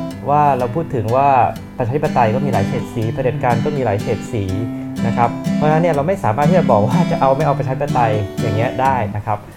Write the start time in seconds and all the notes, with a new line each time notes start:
Already playing: C4
0.11 G2
0.59 B2
1.08 A2
1.56 G2
2.04 D3 G3 B3 G4
2.53 D3 G3 B3 G4
2.79 B3 G4
3.02 D3
3.50 D3 G3 B3 G4
3.76 B3 G4
3.99 D3 G3 B3 G4
4.25 B3 G4
4.49 C3
4.96 E3 G3 C4 E4
5.23 C4 E4
5.44 E3 G3 C4 E4
5.71 C4 E4
5.93 G2
6.42 E3 G3 C4 E4
6.69 C4 E4
6.91 E3 G3 C4 E4
7.17 C4 E4
7.40 D3
7.88 D3 A3 D4 F#4
8.13 D4 F#4
8.37 D3 A3 D4 F#4
8.63 D4 F#4
8.85 G2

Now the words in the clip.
ว่าเราพูดถึงว่าประชาธิปไตยก็มีหลายเฉดสีเผด็จการก็มีหลายเฉดสีนะครับเพราะฉะนั้นเนี่ยเราไม่สามารถที่จะบอกว่าจะเอาไม่เอาประชาธิปไตยอย่างเงี้ยได้นะครับ